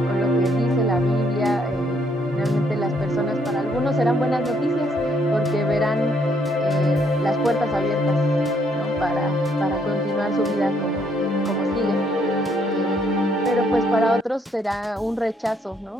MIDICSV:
0, 0, Header, 1, 2, 480
1, 0, Start_track
1, 0, Key_signature, -1, "minor"
1, 0, Tempo, 500000
1, 13641, End_track
2, 0, Start_track
2, 0, Title_t, "Ambient pad"
2, 0, Program_c, 0, 92
2, 0, Note_on_c, 0, 48, 68
2, 0, Note_on_c, 0, 60, 73
2, 0, Note_on_c, 0, 65, 78
2, 0, Note_on_c, 0, 70, 83
2, 0, Note_on_c, 0, 74, 78
2, 1495, Note_on_c, 0, 50, 68
2, 1503, Note_off_c, 0, 70, 0
2, 1505, Note_off_c, 0, 48, 0
2, 1683, Note_on_c, 0, 62, 77
2, 1807, Note_on_c, 0, 72, 73
2, 2239, Note_on_c, 0, 76, 66
2, 4520, Note_off_c, 0, 74, 0
2, 4534, Note_off_c, 0, 60, 0
2, 9053, Note_off_c, 0, 50, 0
2, 9068, Note_on_c, 0, 55, 71
2, 9400, Note_on_c, 0, 69, 67
2, 10398, Note_on_c, 0, 70, 74
2, 10708, Note_off_c, 0, 72, 0
2, 10731, Note_on_c, 0, 79, 77
2, 10876, Note_off_c, 0, 76, 0
2, 12085, Note_off_c, 0, 65, 0
2, 13641, Note_off_c, 0, 55, 0
2, 13641, Note_off_c, 0, 62, 0
2, 13641, Note_off_c, 0, 69, 0
2, 13641, Note_off_c, 0, 70, 0
2, 13641, Note_off_c, 0, 79, 0
2, 13641, End_track
0, 0, End_of_file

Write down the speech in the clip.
lo que dice la Biblia. Eh, finalmente las personas, para algunos serán buenas noticias porque verán eh, las puertas abiertas, ¿no? Para, para continuar su vida como, como sigue. Pero pues para otros será un rechazo, ¿no?